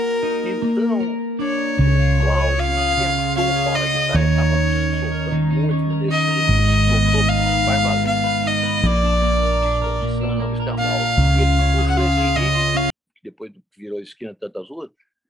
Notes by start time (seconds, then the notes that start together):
Already playing: A#3 F#4 A#4
0.23 D#4
0.62 A#3
1.01 A#4
1.39 D4 C#5
1.79 C#2 C#3
1.99 F4
2.18 C#4
2.38 G#4
2.58 F4 F5
2.77 G#4
2.97 C#3
3.17 F4
3.36 C#4 F5
3.56 G#4
3.75 F4 D#5
3.95 G#4
4.14 D#2 D#3 C#5
4.35 D#4
4.54 C#4
4.73 A#4
4.92 D#4
5.12 A#4
5.32 D#3
5.51 D#4
5.71 C#4
5.90 A#4
6.08 D#4 D#5
6.28 A#4
6.47 G#1 G#2
6.67 D#4
6.87 B3
7.06 B4
7.26 D#4 F5
7.46 B4
7.67 G#2
7.85 D#4
8.04 B3 F5
8.24 B4
8.44 D#4 D#5
8.63 B4
8.83 A#1 A#2 D5
9.03 D4
9.22 A#3
9.43 A#4
9.62 D4
9.82 A#4
10.02 A#2
10.21 D4
10.40 A#3
10.60 A#4
10.79 D4 F5
11.00 A#4
11.18 C#2 C#3
11.38 F4
11.59 C#4
11.78 G#4
11.90 F#5
11.97 F4 F5
12.17 G#4
12.36 C#3 D#5
12.55 F4
12.75 C#4 F5